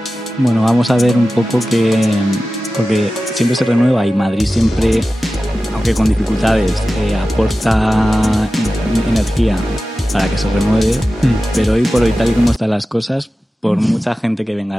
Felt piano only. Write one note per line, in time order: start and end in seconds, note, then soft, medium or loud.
0.00 0.39 B4 medium
1.09 1.84 C#5 medium
1.92 2.67 C#5 medium
2.75 3.14 C#5 loud
3.16 3.56 C#5 medium
3.57 3.76 C#5 loud
3.78 3.97 C#5 loud
3.99 4.18 C#5 loud
4.19 4.39 C#5 loud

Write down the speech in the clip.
Bueno, vamos a ver un poco que, porque siempre se renueva y Madrid siempre, aunque con dificultades, eh, aporta energía para que se renueve, Hmm. pero hoy por hoy, tal y como están las cosas, por mucha gente que venga